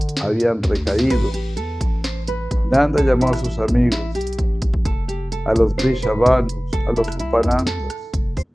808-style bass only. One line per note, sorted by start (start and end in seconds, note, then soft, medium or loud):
0.00 0.30 D3 loud
0.28 0.39 A2 loud
0.64 1.08 D2 loud
1.10 1.59 A1 loud
1.57 1.79 E2 loud
1.81 2.48 A1 loud
2.51 2.96 A1 loud
2.98 3.65 A1 loud
3.68 4.17 A1 loud
4.15 4.37 B1 loud
4.39 4.61 A1 loud
4.62 4.73 A1 loud
4.74 4.85 A1 loud
4.85 5.53 F1 loud
5.56 6.23 F1 loud
6.26 6.71 F1 loud
6.73 7.21 F1 loud
7.20 7.42 C2 loud
7.43 7.80 F2 loud
7.78 7.89 C2 loud
8.14 8.36 F1 loud
8.37 8.43 F1 loud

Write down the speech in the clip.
habían recaído, Nanda llamó a sus amigos, a los Brishavanus, a los Upanandas